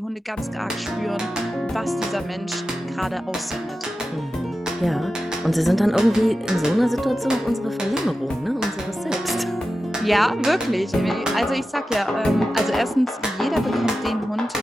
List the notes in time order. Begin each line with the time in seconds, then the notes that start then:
0.37 A#2 F3 A#3 C#4, cajon bass
0.54 C#4
0.70 C#4, cajon slap, clap
0.86 F3 D#4, cajon bass, cajon slap, clap
0.91 F4
0.97 D#4
1.05 F4
1.20 F#4, clap
1.36 A#2 F4, cajon slap, clap
1.45 D#4
1.52 C3 C#4, cajon slap
1.69 C#3 F3 G#3 C4, cajon bass, cajon slap
1.79 C#4
1.87 F4
2.02 F4, cajon slap, clap
2.19 F3 G#3, cajon bass
2.37 G#3
2.52 F4, clap
2.68 C3, cajon slap, clap
2.85 C#3, cajon slap
3.01 D#3 A#3 D#4, cajon bass
3.18 D#4
3.34 D#4, cajon slap, clap
3.44 F#4
3.50 A#3 F4, cajon bass, clap
3.69 F#4
3.84 G#4, clap
4.00 C#3, cajon slap, clap
4.17 D#3 A#4, cajon slap
4.33 F2 C5, cajon bass, cajon slap
4.44 A#4
4.52 A4
4.67 F4, cajon slap, clap
4.82 A3 C4, cajon bass
4.93 F#4
5.02 F4
5.16 C4, clap
5.32 F2, cajon slap, clap
5.50 cajon slap
5.65 A#2 A#3 C#4 F4 A#4, cajon bass, cajon slap
5.84 G#4
5.98 A#4, cajon slap, clap
6.10 C5
6.15 A#3 C#4, cajon bass, cajon slap, clap
6.21 A#4
6.43 G#4
6.48 C#4, clap
6.54 A#4
6.64 A#2 G#4, cajon slap, clap
6.81 C3 A#4
6.97 C#3 C#5, cajon bass, cajon slap
7.09 F4 C5
7.22 A#4
7.31 G#4, cajon slap, clap
7.46 G#3, cajon bass
7.64 C#4
7.80 C#4, clap
7.96 C#3, cajon slap, clap
8.13 F4
8.29 D#3 D#4, cajon bass
8.63 cajon slap, clap
8.79 F#3 D#4, cajon bass, clap
8.96 F4
9.12 F#4, clap
9.28 A#2 F4, cajon slap, clap
9.39 D#4
9.45 F#4, cajon slap
9.61 F2 F3 A3 D#4, cajon bass, cajon slap
9.80 A3 F4
9.94 F#2, cajon slap, clap
10.11 A2 A4, cajon bass, cajon slap
10.26 A#2 A#4
10.44 C#4, clap
10.61 A#2, cajon slap, clap
10.77 G#2, cajon slap
10.92 F#2 A#2 F#3 G#3 C#4 G#4, cajon bass
11.10 F#3 G#3 C#4 G#4
11.26 F#3 G#3 C#4 G#4, cajon slap, clap
11.43 F#3 G#3 C#4 G#4, cajon bass, cajon slap, clap
11.60 muted nylon-string guitar stroke
11.76 clap
11.92 cajon slap, clap
12.08 F#3 G#3 C#4 G#4, clap
12.25 F#2 A#2 F#3 G#3 C#4 G#4, cajon bass
12.40 F#3 G#3 C#4 G#4
12.57 F#3 G#3 C#4 G#4, cajon slap, clap
12.73 F#3 G#3 C#4 G#4, cajon bass, cajon slap
12.90 muted nylon-string guitar stroke
13.07 cajon slap
13.23 cajon slap, clap
13.39 F#3 G#3 C#4 G#4, clap
13.55 G#2 A#2 D#3 G#3 C4 G#4, cajon bass
13.63 A#2 D#3 G#3 C4 G#4
13.67 A#2 D#3 G#3 C4 G#4
13.72 G#2 A#2 D#3 G#3 C4 G#4, cajon slap
13.89 D#3 G#3 C4 G#4, cajon slap, clap
14.06 cajon bass, cajon slap, clap
14.22 muted nylon-string guitar stroke
14.39 cajon slap
14.55 D#3 G#3 C4 G#4, cajon slap, clap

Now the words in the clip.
Hunde ganz arg spüren, was dieser Mensch gerade aussendet. Mhm. Ja, und sie sind dann irgendwie in so einer Situation auch unsere Verlängerung, ne, unseres Selbst. Ja, wirklich. Also ich sag ja, ähm, also erstens, jeder bekommt den Hund,